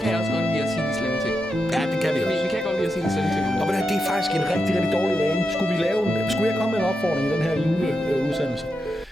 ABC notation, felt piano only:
X:1
M:4/4
L:1/8
Q:1/4=80
K:Ador
V:1 name="Felt piano"
(3A,, C A (3e c A (3E, C A (3e c A | (3G,, D B (3e d B (3G,, D B (3e d B | (3A,, C A (3e c A (3E, C A (3e c A |]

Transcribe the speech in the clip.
kan også godt lide at sige de slemme ting. ja, det kan vi Vi, også. vi kan godt lide at sige de slemme ting om Og det. hvad, det er faktisk en rigtig, rigtig dårlig vane. Skulle, vi lave en, skulle jeg komme med en opfordring i den her juleudsendelse,